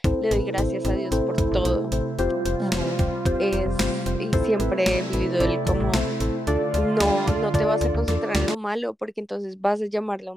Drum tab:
HH |x-x-x-x-x-x-x-x-|x-x-x-x-x-x-x-x-|x-x-x-x-x-x-x-x-|x-x-x-x-x-x-x-x-|
SD |----------------|----o-------o---|----o-------o---|----o-------o-oo|
BD |o---------o-----|------o-o-------|o---------o-----|------o-o-------|